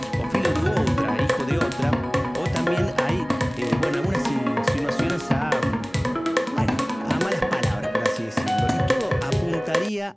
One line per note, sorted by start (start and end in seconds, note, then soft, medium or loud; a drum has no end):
0.00 0.87 A3 medium
0.00 0.87 E4 medium
0.00 1.55 B4 medium
0.00 3.24 C#5 medium
0.00 7.64 G#5 medium
0.00 cross-stick soft
0.00 closed hi-hat medium
0.13 0.20 B4 medium
0.13 kick loud
0.13 closed hi-hat soft
0.24 0.28 B3 medium
0.35 0.41 B3 medium
0.35 cross-stick medium
0.35 closed hi-hat soft
0.35 percussion blips medium
0.45 0.52 F#4 medium
0.45 kick medium
0.45 cross-stick loud
0.45 closed hi-hat medium
0.49 kick medium
0.52 0.63 D#4 medium
0.52 kick medium
0.56 kick medium
0.56 closed hi-hat soft
0.59 kick loud
0.63 0.76 F#4 loud
0.63 kick loud
0.77 0.84 A3 loud
0.77 kick loud
0.77 cross-stick soft
0.77 closed hi-hat soft
0.87 3.24 B3 medium
0.87 0.94 B3 medium
0.87 kick loud
0.87 cross-stick soft
0.87 closed hi-hat medium
0.97 1.02 C#4 loud
0.97 2.56 F#4 medium
1.08 1.13 B3 loud
1.16 4.93 D#5 medium
1.16 kick loud
1.16 cross-stick medium
1.29 1.36 B4 medium
1.29 cross-stick loud
1.29 closed hi-hat medium
1.40 1.47 B3 medium
1.40 closed hi-hat soft
1.51 1.58 F4 medium
1.51 kick loud
1.61 1.68 F4 loud
1.61 cross-stick medium
1.61 closed hi-hat medium
1.61 percussion blips medium
1.72 closed hi-hat medium
1.82 1.92 B3 medium
1.82 kick loud
1.82 closed hi-hat soft
1.88 kick medium
1.93 2.00 A#3 loud
1.93 kick medium
1.93 cross-stick medium
1.93 percussion blips medium
1.98 kick medium
2.03 2.10 B3 medium
2.14 2.18 C#4 loud
2.14 kick loud
2.14 cross-stick loud
2.14 closed hi-hat medium
2.25 2.29 B3 loud
2.35 cross-stick soft
2.35 closed hi-hat soft
2.46 2.53 B4 medium
2.46 kick loud
2.46 closed hi-hat soft
2.56 2.63 B3 medium
2.56 6.54 C#4 medium
2.56 closed hi-hat medium
2.67 2.74 F4 medium
2.67 cross-stick medium
2.72 6.62 G#4 medium
2.77 2.84 F4 loud
2.77 kick loud
2.99 3.09 B3 medium
2.99 cross-stick loud
2.99 closed hi-hat medium
3.06 3.16 A#3 medium
3.06 4.93 F5 medium
3.06 kick loud
3.06 cross-stick medium
3.06 closed hi-hat soft
3.20 3.27 B3 medium
3.30 3.34 C#4 loud
3.30 cross-stick medium
3.30 closed hi-hat soft
3.30 percussion blips medium
3.41 3.45 B3 loud
3.41 kick loud
3.41 cross-stick medium
3.41 closed hi-hat medium
3.51 closed hi-hat soft
3.54 closed hi-hat soft
3.57 closed hi-hat soft
3.59 closed hi-hat soft
3.62 3.69 B4 medium
3.62 closed hi-hat soft
3.65 closed hi-hat soft
3.67 closed hi-hat soft
3.70 3.79 B3 medium
3.70 kick loud
3.70 closed hi-hat soft
3.70 percussion blips medium
3.83 3.90 F4 medium
3.83 cross-stick loud
3.83 closed hi-hat medium
3.94 4.01 F4 medium
3.94 closed hi-hat soft
4.04 kick loud
4.15 4.25 B3 medium
4.15 cross-stick medium
4.15 closed hi-hat soft
4.25 5.94 F#3 medium
4.25 4.32 A#3 loud
4.25 closed hi-hat medium
4.36 4.43 A#3 medium
4.47 4.51 C#4 loud
4.57 4.61 A#3 loud
4.57 cross-stick medium
4.68 kick loud
4.68 cross-stick loud
4.68 closed hi-hat medium
4.78 4.85 A#4 medium
4.78 closed hi-hat soft
4.89 4.96 A#3 medium
4.89 cross-stick medium
4.99 5.06 F4 medium
4.99 kick loud
4.99 cross-stick medium
4.99 closed hi-hat medium
4.99 percussion blips loud
5.10 5.17 F4 loud
5.10 closed hi-hat medium
5.20 closed hi-hat soft
5.31 5.40 A#3 medium
5.31 kick loud
5.31 cross-stick medium
5.31 percussion blips medium
5.42 5.49 A#3 loud
5.52 5.59 A#3 medium
5.52 cross-stick loud
5.52 closed hi-hat medium
5.63 5.67 C#4 loud
5.63 kick loud
5.63 cross-stick medium
5.63 closed hi-hat soft
5.73 5.77 A#3 loud
5.84 closed hi-hat soft
5.94 7.63 A3 medium
5.94 6.01 B4 medium
5.94 kick loud
5.94 closed hi-hat medium
6.05 6.12 B3 medium
6.05 8.31 B4 medium
6.05 cross-stick medium
6.05 closed hi-hat soft
6.15 6.22 E4 medium
6.15 7.63 E4 medium
6.25 6.33 E4 loud
6.25 9.89 C#5 medium
6.25 closed hi-hat soft
6.37 cross-stick loud
6.37 closed hi-hat medium
6.47 6.57 B3 medium
6.47 closed hi-hat soft
6.58 6.65 A3 loud
6.58 kick loud
6.68 6.75 B3 medium
6.68 cross-stick medium
6.68 closed hi-hat medium
6.68 percussion blips loud
6.79 6.83 C#4 loud
6.79 cross-stick medium
6.79 closed hi-hat medium
6.89 6.94 B3 loud
6.89 closed hi-hat soft
7.11 7.17 B3 medium
7.11 closed hi-hat soft
7.11 percussion blips loud
7.21 7.28 F#4 medium
7.21 cross-stick medium
7.21 closed hi-hat medium
7.32 7.39 B4 medium
7.32 cross-stick medium
7.32 closed hi-hat medium
7.42 7.52 F#3 medium
7.42 cross-stick medium
7.53 cross-stick medium
7.53 closed hi-hat soft
7.63 9.84 B3 medium
7.63 kick loud
7.63 cross-stick medium
7.63 closed hi-hat medium
7.82 9.32 F#4 medium
7.82 8.49 D#5 loud
7.95 9.89 D#5 medium
7.95 cross-stick medium
8.06 cross-stick loud
8.06 closed hi-hat medium
8.16 closed hi-hat soft
8.37 cross-stick medium
8.37 closed hi-hat medium
8.37 percussion blips medium
8.46 8.80 F#5 loud
8.46 closed hi-hat medium
8.58 kick loud
8.58 closed hi-hat soft
8.69 percussion blips medium
8.69 cabasa medium
8.78 9.12 C#5 loud
8.78 kick loud
8.78 cross-stick medium
8.90 cross-stick loud
8.90 closed hi-hat medium
9.01 closed hi-hat medium
9.10 9.30 B4 medium
9.10 kick loud
9.10 cross-stick medium
9.22 closed hi-hat soft
9.31 9.89 C#4 medium
9.31 9.53 G#4 medium
9.31 kick loud
9.31 closed hi-hat medium
9.52 9.89 B4 loud
9.52 cross-stick medium
9.62 9.89 G#4 medium
9.68 9.89 F5 medium
9.75 cross-stick loud
9.75 closed hi-hat medium
9.85 closed hi-hat soft